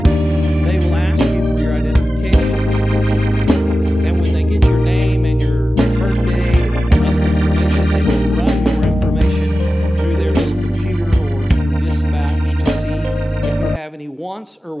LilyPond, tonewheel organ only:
<<
  \new Staff \with { instrumentName = "Tonewheel organ" } { \time 6/8 \key ees \major \tempo 4. = 52 << { r4. g'8 bes'8 c''8 | c''4. r4. | r4. bes'8 c''8 d''8 | ees''2 r4 |
<ees g d' a' bes'>4. <g d' f' aes' b'>4. | <ees bes c' bes'>2. | } \\ { r2. | <ees' g'>4. r4. | r4. f'4. | <g' bes'>2 r4 |
r2. | r2. | } >> }
  \new Staff \with { instrumentName = "Tonewheel organ" } { \time 6/8 \key ees \major <f g d''>4. r4. | <aes bes c'>2 <bes c' g'>8 r8 | <g bes ees'>8 r4 <aes c' d'>4. | <f g d''>4. r4. |
r2. | r2. | }
>>